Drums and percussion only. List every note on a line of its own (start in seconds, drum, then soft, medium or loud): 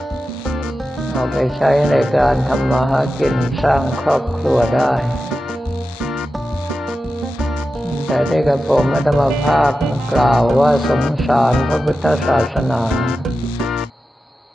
0.10 high conga soft
0.10 long guiro medium
0.28 high conga medium
0.45 high conga medium
0.45 short guiro medium
0.63 short guiro medium
0.80 high conga soft
0.80 long guiro medium
0.98 high conga medium
1.15 high conga medium
1.15 short guiro medium
1.32 short guiro medium
1.49 high conga soft
1.49 long guiro medium
1.67 high conga medium
1.84 high conga medium
1.84 short guiro medium
2.01 short guiro medium
2.19 high conga soft
2.19 long guiro medium
2.54 high conga medium
2.54 short guiro medium
2.71 high conga medium
2.71 short guiro medium
2.83 high conga medium
2.89 long guiro medium
3.06 low conga medium
3.23 short guiro medium
3.29 low conga medium
3.40 low conga medium
3.40 short guiro medium
3.52 low conga medium
3.58 long guiro medium
3.75 high conga medium
3.93 high conga medium
3.93 short guiro medium
4.10 short guiro medium
4.27 high conga soft
4.27 long guiro medium
4.62 high conga medium
4.62 short guiro medium
4.79 short guiro medium
4.97 high conga soft
4.97 long guiro medium
5.14 high conga medium
5.31 high conga medium
5.31 short guiro medium
5.48 short guiro medium
5.65 high conga soft
5.65 long guiro medium
6.00 high conga medium
6.00 short guiro medium
6.17 short guiro medium
6.35 high conga soft
6.35 long guiro medium
6.70 high conga medium
6.70 short guiro medium
6.87 short guiro medium
7.04 high conga soft
7.04 long guiro medium
7.22 high conga medium
7.39 high conga medium
7.39 short guiro medium
7.57 short guiro medium
7.74 high conga soft
7.74 long guiro medium
7.92 high conga medium
8.08 high conga medium
8.08 short guiro medium
8.26 high conga medium
8.26 short guiro medium
8.43 long guiro medium
8.78 low conga medium
8.78 short guiro medium
8.95 low conga medium
8.95 short guiro medium
9.12 cowbell loud
9.12 high conga soft
9.12 long guiro medium
9.30 high conga medium
9.46 cowbell medium
9.46 high conga loud
9.46 short guiro medium
9.64 short guiro medium
9.81 cowbell medium
9.81 high conga soft
9.81 low conga medium
9.81 long guiro medium
10.15 cowbell medium
10.15 high conga medium
10.15 low conga medium
10.15 short guiro medium
10.33 high conga medium
10.33 short guiro medium
10.49 cowbell loud
10.49 high conga soft
10.49 long guiro medium
10.67 high conga medium
10.84 cowbell medium
10.84 high conga loud
10.84 short guiro medium
11.01 short guiro medium
11.18 cowbell medium
11.18 high conga soft
11.18 low conga medium
11.18 long guiro medium
11.53 cowbell medium
11.53 high conga medium
11.53 low conga medium
11.53 short guiro medium
11.70 short guiro medium
11.87 cowbell loud
11.87 high conga soft
11.87 long guiro medium
12.05 high conga medium
12.22 cowbell medium
12.22 high conga medium
12.22 short guiro medium
12.39 short guiro medium
12.56 cowbell medium
12.56 high conga soft
12.56 low conga medium
12.56 long guiro medium
12.91 cowbell medium
12.91 high conga medium
12.91 short guiro medium
13.08 short guiro medium
13.25 cowbell loud
13.25 high conga soft
13.25 low conga medium
13.25 long guiro medium
13.43 high conga medium
13.60 cowbell medium
13.60 high conga loud
13.60 short guiro medium
13.77 short guiro medium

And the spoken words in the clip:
เอาไปใช้ในการทำมาหากินสร้างครอบครัวได้แต่ได้กับผมอัตมภาพกล่าวว่าสงสารพระพุทธศาสนา